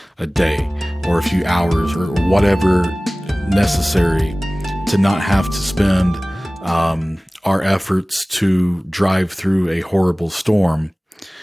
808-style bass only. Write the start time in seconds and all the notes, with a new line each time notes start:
0.36 D2
0.58 D2
1.71 D2
2.16 D2
2.39 D2
3.29 D2
3.63 D3
3.74 D2
3.97 G1
4.19 G1
5.32 G1
5.77 C2
6.00 C2
6.34 C3
6.45 C2
6.90 C2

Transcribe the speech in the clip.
a day or a few hours or whatever necessary to not have to spend um, our efforts to drive through a horrible storm.